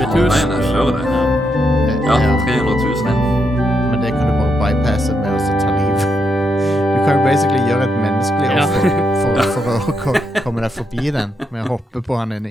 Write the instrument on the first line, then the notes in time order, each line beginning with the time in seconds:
pipe organ
0.10 G1 G2 D4 B4 E5
0.57 B1 B2 D5
1.04 C2 C3 C4 C5 A5
1.54 D2 D3 B3 A5
1.79 A3
2.03 D2 D3 B3 G4 B5
2.53 C2 C3 A3 A4
2.80 B4
3.04 B1 B2 G3 D5 A5
3.58 F#3 G5
3.84 G3
4.11 D2 D3 A3 F#5
4.68 B3
4.96 C4
5.25 G2 G3 D4 G4 B4 D5 G5